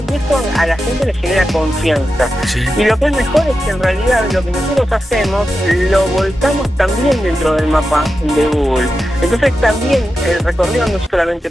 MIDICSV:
0, 0, Header, 1, 4, 480
1, 0, Start_track
1, 0, Key_signature, -5, "minor"
1, 0, Tempo, 468750
1, 88, Time_signature, 4, 2, 24, 8
1, 11332, End_track
2, 0, Start_track
2, 0, Title_t, "Supersaw synth"
2, 0, Program_c, 0, 81
2, 86, Note_on_c, 0, 60, 90
2, 86, Note_on_c, 0, 63, 84
2, 86, Note_on_c, 0, 68, 101
2, 388, Note_off_c, 0, 60, 0
2, 388, Note_off_c, 0, 63, 0
2, 388, Note_off_c, 0, 68, 0
2, 446, Note_on_c, 0, 60, 86
2, 446, Note_on_c, 0, 63, 78
2, 446, Note_on_c, 0, 68, 95
2, 635, Note_off_c, 0, 60, 0
2, 635, Note_off_c, 0, 63, 0
2, 635, Note_off_c, 0, 68, 0
2, 805, Note_on_c, 0, 60, 93
2, 805, Note_on_c, 0, 63, 86
2, 805, Note_on_c, 0, 68, 102
2, 995, Note_off_c, 0, 60, 0
2, 995, Note_off_c, 0, 63, 0
2, 995, Note_off_c, 0, 68, 0
2, 1285, Note_on_c, 0, 60, 82
2, 1285, Note_on_c, 0, 63, 77
2, 1285, Note_on_c, 0, 68, 90
2, 1618, Note_off_c, 0, 60, 0
2, 1618, Note_off_c, 0, 63, 0
2, 1618, Note_off_c, 0, 68, 0
2, 1645, Note_on_c, 0, 60, 75
2, 1645, Note_on_c, 0, 63, 71
2, 1645, Note_on_c, 0, 70, 82
2, 1834, Note_off_c, 0, 70, 0
2, 1835, Note_off_c, 0, 60, 0
2, 1835, Note_off_c, 0, 63, 0
2, 2004, Note_on_c, 0, 61, 90
2, 2004, Note_on_c, 0, 70, 103
2, 2005, Note_on_c, 0, 66, 83
2, 2307, Note_off_c, 0, 61, 0
2, 2307, Note_off_c, 0, 70, 0
2, 2308, Note_off_c, 0, 66, 0
2, 2365, Note_on_c, 0, 61, 88
2, 2365, Note_on_c, 0, 66, 76
2, 2365, Note_on_c, 0, 70, 96
2, 2555, Note_off_c, 0, 61, 0
2, 2555, Note_off_c, 0, 66, 0
2, 2555, Note_off_c, 0, 70, 0
2, 2725, Note_on_c, 0, 70, 103
2, 2726, Note_on_c, 0, 61, 95
2, 2726, Note_on_c, 0, 66, 86
2, 2915, Note_off_c, 0, 61, 0
2, 2915, Note_off_c, 0, 66, 0
2, 2915, Note_off_c, 0, 70, 0
2, 3206, Note_on_c, 0, 61, 83
2, 3206, Note_on_c, 0, 66, 74
2, 3206, Note_on_c, 0, 70, 93
2, 3538, Note_off_c, 0, 61, 0
2, 3538, Note_off_c, 0, 66, 0
2, 3538, Note_off_c, 0, 70, 0
2, 3565, Note_on_c, 0, 61, 77
2, 3565, Note_on_c, 0, 66, 73
2, 3565, Note_on_c, 0, 73, 82
2, 3755, Note_off_c, 0, 61, 0
2, 3755, Note_off_c, 0, 66, 0
2, 3755, Note_off_c, 0, 73, 0
2, 3926, Note_on_c, 0, 61, 92
2, 3926, Note_on_c, 0, 66, 86
2, 3926, Note_on_c, 0, 70, 102
2, 4228, Note_off_c, 0, 61, 0
2, 4228, Note_off_c, 0, 66, 0
2, 4228, Note_off_c, 0, 70, 0
2, 4286, Note_on_c, 0, 61, 85
2, 4286, Note_on_c, 0, 66, 76
2, 4286, Note_on_c, 0, 70, 94
2, 4475, Note_off_c, 0, 61, 0
2, 4475, Note_off_c, 0, 66, 0
2, 4475, Note_off_c, 0, 70, 0
2, 4645, Note_on_c, 0, 61, 95
2, 4645, Note_on_c, 0, 70, 99
2, 4646, Note_on_c, 0, 66, 84
2, 4835, Note_off_c, 0, 61, 0
2, 4835, Note_off_c, 0, 66, 0
2, 4835, Note_off_c, 0, 70, 0
2, 5246, Note_on_c, 0, 61, 92
2, 5246, Note_on_c, 0, 73, 106
2, 5247, Note_on_c, 0, 66, 86
2, 5338, Note_off_c, 0, 61, 0
2, 5338, Note_off_c, 0, 66, 0
2, 5338, Note_off_c, 0, 73, 0
2, 5366, Note_on_c, 0, 61, 96
2, 5366, Note_on_c, 0, 66, 85
2, 5366, Note_on_c, 0, 73, 105
2, 5578, Note_off_c, 0, 61, 0
2, 5578, Note_off_c, 0, 66, 0
2, 5578, Note_off_c, 0, 73, 0
2, 5607, Note_on_c, 0, 61, 97
2, 5607, Note_on_c, 0, 66, 88
2, 5607, Note_on_c, 0, 70, 109
2, 5811, Note_off_c, 0, 61, 0
2, 5811, Note_off_c, 0, 66, 0
2, 5811, Note_off_c, 0, 70, 0
2, 5847, Note_on_c, 0, 61, 87
2, 5847, Note_on_c, 0, 65, 85
2, 5847, Note_on_c, 0, 70, 99
2, 6149, Note_off_c, 0, 61, 0
2, 6149, Note_off_c, 0, 65, 0
2, 6149, Note_off_c, 0, 70, 0
2, 6206, Note_on_c, 0, 65, 77
2, 6206, Note_on_c, 0, 70, 93
2, 6207, Note_on_c, 0, 61, 86
2, 6395, Note_off_c, 0, 65, 0
2, 6395, Note_off_c, 0, 70, 0
2, 6396, Note_off_c, 0, 61, 0
2, 6566, Note_on_c, 0, 65, 84
2, 6567, Note_on_c, 0, 61, 94
2, 6567, Note_on_c, 0, 70, 102
2, 6756, Note_off_c, 0, 61, 0
2, 6756, Note_off_c, 0, 65, 0
2, 6756, Note_off_c, 0, 70, 0
2, 7046, Note_on_c, 0, 61, 83
2, 7046, Note_on_c, 0, 65, 77
2, 7046, Note_on_c, 0, 70, 88
2, 7378, Note_off_c, 0, 61, 0
2, 7378, Note_off_c, 0, 65, 0
2, 7378, Note_off_c, 0, 70, 0
2, 7407, Note_on_c, 0, 61, 77
2, 7407, Note_on_c, 0, 65, 70
2, 7407, Note_on_c, 0, 72, 84
2, 7596, Note_off_c, 0, 61, 0
2, 7596, Note_off_c, 0, 65, 0
2, 7596, Note_off_c, 0, 72, 0
2, 7767, Note_on_c, 0, 61, 91
2, 7767, Note_on_c, 0, 65, 83
2, 7767, Note_on_c, 0, 70, 96
2, 8069, Note_off_c, 0, 61, 0
2, 8069, Note_off_c, 0, 65, 0
2, 8069, Note_off_c, 0, 70, 0
2, 8127, Note_on_c, 0, 65, 77
2, 8128, Note_on_c, 0, 61, 85
2, 8128, Note_on_c, 0, 70, 96
2, 8316, Note_off_c, 0, 61, 0
2, 8316, Note_off_c, 0, 65, 0
2, 8316, Note_off_c, 0, 70, 0
2, 8487, Note_on_c, 0, 61, 93
2, 8487, Note_on_c, 0, 65, 86
2, 8487, Note_on_c, 0, 70, 101
2, 8676, Note_off_c, 0, 61, 0
2, 8676, Note_off_c, 0, 65, 0
2, 8676, Note_off_c, 0, 70, 0
2, 8966, Note_on_c, 0, 61, 83
2, 8966, Note_on_c, 0, 65, 78
2, 8966, Note_on_c, 0, 70, 92
2, 9298, Note_off_c, 0, 61, 0
2, 9298, Note_off_c, 0, 65, 0
2, 9298, Note_off_c, 0, 70, 0
2, 9328, Note_on_c, 0, 61, 79
2, 9328, Note_on_c, 0, 65, 70
2, 9328, Note_on_c, 0, 72, 87
2, 9516, Note_off_c, 0, 61, 0
2, 9516, Note_off_c, 0, 65, 0
2, 9516, Note_off_c, 0, 72, 0
2, 9687, Note_on_c, 0, 63, 91
2, 9688, Note_on_c, 0, 66, 83
2, 9688, Note_on_c, 0, 70, 97
2, 9989, Note_off_c, 0, 63, 0
2, 9989, Note_off_c, 0, 66, 0
2, 9989, Note_off_c, 0, 70, 0
2, 10047, Note_on_c, 0, 66, 77
2, 10047, Note_on_c, 0, 70, 95
2, 10048, Note_on_c, 0, 63, 86
2, 10236, Note_off_c, 0, 63, 0
2, 10236, Note_off_c, 0, 66, 0
2, 10236, Note_off_c, 0, 70, 0
2, 10406, Note_on_c, 0, 63, 93
2, 10406, Note_on_c, 0, 66, 85
2, 10406, Note_on_c, 0, 70, 101
2, 10595, Note_off_c, 0, 66, 0
2, 10595, Note_off_c, 0, 70, 0
2, 10596, Note_off_c, 0, 63, 0
2, 10886, Note_on_c, 0, 63, 81
2, 10886, Note_on_c, 0, 70, 93
2, 10887, Note_on_c, 0, 66, 77
2, 11218, Note_off_c, 0, 63, 0
2, 11218, Note_off_c, 0, 66, 0
2, 11218, Note_off_c, 0, 70, 0
2, 11247, Note_on_c, 0, 63, 76
2, 11247, Note_on_c, 0, 66, 70
2, 11247, Note_on_c, 0, 72, 87
2, 11332, Note_off_c, 0, 63, 0
2, 11332, Note_off_c, 0, 66, 0
2, 11332, Note_off_c, 0, 72, 0
2, 11332, End_track
3, 0, Start_track
3, 0, Title_t, "Detuned saw bass"
3, 0, Program_c, 1, 39
3, 86, Note_on_c, 1, 32, 98
3, 423, Note_off_c, 1, 32, 0
3, 447, Note_on_c, 1, 32, 103
3, 783, Note_off_c, 1, 32, 0
3, 806, Note_on_c, 1, 32, 104
3, 971, Note_off_c, 1, 32, 0
3, 1286, Note_on_c, 1, 32, 93
3, 1623, Note_off_c, 1, 32, 0
3, 1646, Note_on_c, 1, 44, 98
3, 1983, Note_off_c, 1, 44, 0
3, 2006, Note_on_c, 1, 30, 98
3, 2343, Note_off_c, 1, 30, 0
3, 2367, Note_on_c, 1, 30, 99
3, 2703, Note_off_c, 1, 30, 0
3, 2727, Note_on_c, 1, 30, 105
3, 2892, Note_off_c, 1, 30, 0
3, 3206, Note_on_c, 1, 30, 94
3, 3543, Note_off_c, 1, 30, 0
3, 3566, Note_on_c, 1, 30, 98
3, 3903, Note_off_c, 1, 30, 0
3, 3927, Note_on_c, 1, 30, 93
3, 4263, Note_off_c, 1, 30, 0
3, 4287, Note_on_c, 1, 30, 97
3, 4623, Note_off_c, 1, 30, 0
3, 4647, Note_on_c, 1, 30, 104
3, 4812, Note_off_c, 1, 30, 0
3, 5246, Note_on_c, 1, 30, 97
3, 5343, Note_off_c, 1, 30, 0
3, 5368, Note_on_c, 1, 42, 100
3, 5584, Note_off_c, 1, 42, 0
3, 5605, Note_on_c, 1, 42, 97
3, 5823, Note_off_c, 1, 42, 0
3, 5848, Note_on_c, 1, 34, 98
3, 6184, Note_off_c, 1, 34, 0
3, 6209, Note_on_c, 1, 34, 97
3, 6544, Note_off_c, 1, 34, 0
3, 6568, Note_on_c, 1, 34, 106
3, 6732, Note_off_c, 1, 34, 0
3, 7047, Note_on_c, 1, 34, 92
3, 7384, Note_off_c, 1, 34, 0
3, 7408, Note_on_c, 1, 34, 93
3, 7744, Note_off_c, 1, 34, 0
3, 7768, Note_on_c, 1, 34, 99
3, 8104, Note_off_c, 1, 34, 0
3, 8129, Note_on_c, 1, 34, 99
3, 8464, Note_off_c, 1, 34, 0
3, 8490, Note_on_c, 1, 34, 100
3, 8653, Note_off_c, 1, 34, 0
3, 8969, Note_on_c, 1, 34, 94
3, 9305, Note_off_c, 1, 34, 0
3, 9329, Note_on_c, 1, 34, 98
3, 9664, Note_off_c, 1, 34, 0
3, 9688, Note_on_c, 1, 39, 98
3, 10024, Note_off_c, 1, 39, 0
3, 10049, Note_on_c, 1, 39, 98
3, 10384, Note_off_c, 1, 39, 0
3, 10408, Note_on_c, 1, 39, 104
3, 10572, Note_off_c, 1, 39, 0
3, 10888, Note_on_c, 1, 39, 92
3, 11224, Note_off_c, 1, 39, 0
3, 11248, Note_on_c, 1, 39, 100
3, 11332, Note_off_c, 1, 39, 0
3, 11332, End_track
4, 0, Start_track
4, 0, Title_t, "Drums"
4, 86, Note_on_c, 9, 36, 122
4, 88, Note_on_c, 9, 42, 79
4, 189, Note_off_c, 9, 36, 0
4, 190, Note_off_c, 9, 42, 0
4, 207, Note_on_c, 9, 42, 37
4, 310, Note_off_c, 9, 42, 0
4, 327, Note_on_c, 9, 46, 122
4, 429, Note_off_c, 9, 46, 0
4, 447, Note_on_c, 9, 42, 54
4, 549, Note_off_c, 9, 42, 0
4, 566, Note_on_c, 9, 36, 126
4, 567, Note_on_c, 9, 42, 84
4, 568, Note_on_c, 9, 38, 127
4, 669, Note_off_c, 9, 36, 0
4, 669, Note_off_c, 9, 42, 0
4, 670, Note_off_c, 9, 38, 0
4, 688, Note_on_c, 9, 42, 38
4, 790, Note_off_c, 9, 42, 0
4, 807, Note_on_c, 9, 46, 113
4, 909, Note_off_c, 9, 46, 0
4, 927, Note_on_c, 9, 42, 56
4, 1029, Note_off_c, 9, 42, 0
4, 1046, Note_on_c, 9, 36, 123
4, 1046, Note_on_c, 9, 42, 81
4, 1149, Note_off_c, 9, 36, 0
4, 1149, Note_off_c, 9, 42, 0
4, 1167, Note_on_c, 9, 42, 39
4, 1270, Note_off_c, 9, 42, 0
4, 1288, Note_on_c, 9, 46, 114
4, 1390, Note_off_c, 9, 46, 0
4, 1408, Note_on_c, 9, 42, 53
4, 1510, Note_off_c, 9, 42, 0
4, 1526, Note_on_c, 9, 36, 121
4, 1528, Note_on_c, 9, 42, 80
4, 1529, Note_on_c, 9, 38, 123
4, 1628, Note_off_c, 9, 36, 0
4, 1630, Note_off_c, 9, 42, 0
4, 1631, Note_off_c, 9, 38, 0
4, 1767, Note_on_c, 9, 46, 109
4, 1870, Note_off_c, 9, 46, 0
4, 1888, Note_on_c, 9, 42, 54
4, 1990, Note_off_c, 9, 42, 0
4, 2006, Note_on_c, 9, 36, 123
4, 2008, Note_on_c, 9, 42, 79
4, 2109, Note_off_c, 9, 36, 0
4, 2111, Note_off_c, 9, 42, 0
4, 2128, Note_on_c, 9, 42, 37
4, 2231, Note_off_c, 9, 42, 0
4, 2248, Note_on_c, 9, 46, 117
4, 2350, Note_off_c, 9, 46, 0
4, 2368, Note_on_c, 9, 42, 53
4, 2470, Note_off_c, 9, 42, 0
4, 2487, Note_on_c, 9, 36, 124
4, 2487, Note_on_c, 9, 42, 81
4, 2488, Note_on_c, 9, 38, 127
4, 2589, Note_off_c, 9, 36, 0
4, 2590, Note_off_c, 9, 42, 0
4, 2591, Note_off_c, 9, 38, 0
4, 2607, Note_on_c, 9, 42, 36
4, 2710, Note_off_c, 9, 42, 0
4, 2728, Note_on_c, 9, 46, 117
4, 2830, Note_off_c, 9, 46, 0
4, 2848, Note_on_c, 9, 42, 55
4, 2950, Note_off_c, 9, 42, 0
4, 2967, Note_on_c, 9, 36, 127
4, 2968, Note_on_c, 9, 42, 76
4, 3069, Note_off_c, 9, 36, 0
4, 3070, Note_off_c, 9, 42, 0
4, 3088, Note_on_c, 9, 42, 38
4, 3190, Note_off_c, 9, 42, 0
4, 3207, Note_on_c, 9, 46, 115
4, 3310, Note_off_c, 9, 46, 0
4, 3327, Note_on_c, 9, 42, 52
4, 3430, Note_off_c, 9, 42, 0
4, 3447, Note_on_c, 9, 36, 122
4, 3447, Note_on_c, 9, 42, 79
4, 3448, Note_on_c, 9, 38, 123
4, 3549, Note_off_c, 9, 36, 0
4, 3549, Note_off_c, 9, 42, 0
4, 3550, Note_off_c, 9, 38, 0
4, 3686, Note_on_c, 9, 46, 111
4, 3789, Note_off_c, 9, 46, 0
4, 3807, Note_on_c, 9, 42, 53
4, 3909, Note_off_c, 9, 42, 0
4, 3926, Note_on_c, 9, 42, 71
4, 3927, Note_on_c, 9, 36, 121
4, 4029, Note_off_c, 9, 36, 0
4, 4029, Note_off_c, 9, 42, 0
4, 4047, Note_on_c, 9, 42, 35
4, 4150, Note_off_c, 9, 42, 0
4, 4167, Note_on_c, 9, 46, 119
4, 4270, Note_off_c, 9, 46, 0
4, 4287, Note_on_c, 9, 42, 51
4, 4389, Note_off_c, 9, 42, 0
4, 4407, Note_on_c, 9, 36, 123
4, 4407, Note_on_c, 9, 42, 79
4, 4408, Note_on_c, 9, 38, 117
4, 4509, Note_off_c, 9, 36, 0
4, 4510, Note_off_c, 9, 42, 0
4, 4511, Note_off_c, 9, 38, 0
4, 4528, Note_on_c, 9, 42, 34
4, 4630, Note_off_c, 9, 42, 0
4, 4648, Note_on_c, 9, 46, 110
4, 4750, Note_off_c, 9, 46, 0
4, 4768, Note_on_c, 9, 42, 52
4, 4870, Note_off_c, 9, 42, 0
4, 4887, Note_on_c, 9, 36, 127
4, 4888, Note_on_c, 9, 42, 79
4, 4989, Note_off_c, 9, 36, 0
4, 4990, Note_off_c, 9, 42, 0
4, 5008, Note_on_c, 9, 42, 36
4, 5111, Note_off_c, 9, 42, 0
4, 5128, Note_on_c, 9, 46, 112
4, 5231, Note_off_c, 9, 46, 0
4, 5248, Note_on_c, 9, 42, 48
4, 5351, Note_off_c, 9, 42, 0
4, 5367, Note_on_c, 9, 36, 121
4, 5369, Note_on_c, 9, 42, 77
4, 5370, Note_on_c, 9, 38, 123
4, 5469, Note_off_c, 9, 36, 0
4, 5471, Note_off_c, 9, 42, 0
4, 5472, Note_off_c, 9, 38, 0
4, 5609, Note_on_c, 9, 46, 106
4, 5711, Note_off_c, 9, 46, 0
4, 5729, Note_on_c, 9, 42, 51
4, 5831, Note_off_c, 9, 42, 0
4, 5847, Note_on_c, 9, 36, 119
4, 5848, Note_on_c, 9, 42, 75
4, 5950, Note_off_c, 9, 36, 0
4, 5951, Note_off_c, 9, 42, 0
4, 5968, Note_on_c, 9, 42, 37
4, 6071, Note_off_c, 9, 42, 0
4, 6088, Note_on_c, 9, 46, 109
4, 6190, Note_off_c, 9, 46, 0
4, 6208, Note_on_c, 9, 42, 53
4, 6311, Note_off_c, 9, 42, 0
4, 6328, Note_on_c, 9, 36, 118
4, 6329, Note_on_c, 9, 42, 81
4, 6330, Note_on_c, 9, 38, 119
4, 6430, Note_off_c, 9, 36, 0
4, 6431, Note_off_c, 9, 42, 0
4, 6432, Note_off_c, 9, 38, 0
4, 6449, Note_on_c, 9, 42, 34
4, 6551, Note_off_c, 9, 42, 0
4, 6568, Note_on_c, 9, 46, 112
4, 6670, Note_off_c, 9, 46, 0
4, 6688, Note_on_c, 9, 42, 55
4, 6791, Note_off_c, 9, 42, 0
4, 6808, Note_on_c, 9, 36, 122
4, 6808, Note_on_c, 9, 42, 76
4, 6910, Note_off_c, 9, 36, 0
4, 6910, Note_off_c, 9, 42, 0
4, 6929, Note_on_c, 9, 42, 37
4, 7031, Note_off_c, 9, 42, 0
4, 7048, Note_on_c, 9, 46, 110
4, 7150, Note_off_c, 9, 46, 0
4, 7168, Note_on_c, 9, 42, 50
4, 7270, Note_off_c, 9, 42, 0
4, 7288, Note_on_c, 9, 36, 117
4, 7288, Note_on_c, 9, 42, 75
4, 7289, Note_on_c, 9, 38, 115
4, 7390, Note_off_c, 9, 36, 0
4, 7390, Note_off_c, 9, 42, 0
4, 7391, Note_off_c, 9, 38, 0
4, 7528, Note_on_c, 9, 46, 111
4, 7630, Note_off_c, 9, 46, 0
4, 7648, Note_on_c, 9, 42, 52
4, 7751, Note_off_c, 9, 42, 0
4, 7768, Note_on_c, 9, 36, 117
4, 7769, Note_on_c, 9, 42, 78
4, 7870, Note_off_c, 9, 36, 0
4, 7871, Note_off_c, 9, 42, 0
4, 7890, Note_on_c, 9, 42, 37
4, 7992, Note_off_c, 9, 42, 0
4, 8010, Note_on_c, 9, 46, 109
4, 8112, Note_off_c, 9, 46, 0
4, 8130, Note_on_c, 9, 42, 54
4, 8232, Note_off_c, 9, 42, 0
4, 8248, Note_on_c, 9, 36, 114
4, 8249, Note_on_c, 9, 42, 80
4, 8250, Note_on_c, 9, 38, 118
4, 8350, Note_off_c, 9, 36, 0
4, 8352, Note_off_c, 9, 38, 0
4, 8352, Note_off_c, 9, 42, 0
4, 8370, Note_on_c, 9, 42, 36
4, 8472, Note_off_c, 9, 42, 0
4, 8489, Note_on_c, 9, 46, 104
4, 8592, Note_off_c, 9, 46, 0
4, 8609, Note_on_c, 9, 42, 58
4, 8712, Note_off_c, 9, 42, 0
4, 8728, Note_on_c, 9, 36, 117
4, 8730, Note_on_c, 9, 42, 80
4, 8831, Note_off_c, 9, 36, 0
4, 8832, Note_off_c, 9, 42, 0
4, 8850, Note_on_c, 9, 42, 39
4, 8953, Note_off_c, 9, 42, 0
4, 8970, Note_on_c, 9, 46, 109
4, 9072, Note_off_c, 9, 46, 0
4, 9089, Note_on_c, 9, 42, 52
4, 9192, Note_off_c, 9, 42, 0
4, 9208, Note_on_c, 9, 36, 111
4, 9209, Note_on_c, 9, 42, 78
4, 9210, Note_on_c, 9, 38, 109
4, 9311, Note_off_c, 9, 36, 0
4, 9311, Note_off_c, 9, 42, 0
4, 9312, Note_off_c, 9, 38, 0
4, 9449, Note_on_c, 9, 46, 106
4, 9551, Note_off_c, 9, 46, 0
4, 9569, Note_on_c, 9, 42, 54
4, 9671, Note_off_c, 9, 42, 0
4, 9688, Note_on_c, 9, 36, 115
4, 9689, Note_on_c, 9, 42, 83
4, 9790, Note_off_c, 9, 36, 0
4, 9791, Note_off_c, 9, 42, 0
4, 9808, Note_on_c, 9, 42, 37
4, 9911, Note_off_c, 9, 42, 0
4, 9928, Note_on_c, 9, 46, 105
4, 10031, Note_off_c, 9, 46, 0
4, 10048, Note_on_c, 9, 42, 54
4, 10151, Note_off_c, 9, 42, 0
4, 10168, Note_on_c, 9, 36, 113
4, 10168, Note_on_c, 9, 42, 82
4, 10169, Note_on_c, 9, 38, 120
4, 10271, Note_off_c, 9, 36, 0
4, 10271, Note_off_c, 9, 38, 0
4, 10271, Note_off_c, 9, 42, 0
4, 10289, Note_on_c, 9, 42, 38
4, 10391, Note_off_c, 9, 42, 0
4, 10408, Note_on_c, 9, 46, 100
4, 10510, Note_off_c, 9, 46, 0
4, 10527, Note_on_c, 9, 42, 58
4, 10630, Note_off_c, 9, 42, 0
4, 10648, Note_on_c, 9, 36, 116
4, 10648, Note_on_c, 9, 42, 85
4, 10750, Note_off_c, 9, 36, 0
4, 10750, Note_off_c, 9, 42, 0
4, 10768, Note_on_c, 9, 42, 40
4, 10870, Note_off_c, 9, 42, 0
4, 10888, Note_on_c, 9, 46, 106
4, 10990, Note_off_c, 9, 46, 0
4, 11008, Note_on_c, 9, 42, 55
4, 11110, Note_off_c, 9, 42, 0
4, 11128, Note_on_c, 9, 36, 105
4, 11128, Note_on_c, 9, 42, 82
4, 11129, Note_on_c, 9, 38, 116
4, 11230, Note_off_c, 9, 36, 0
4, 11231, Note_off_c, 9, 42, 0
4, 11232, Note_off_c, 9, 38, 0
4, 11332, End_track
0, 0, End_of_file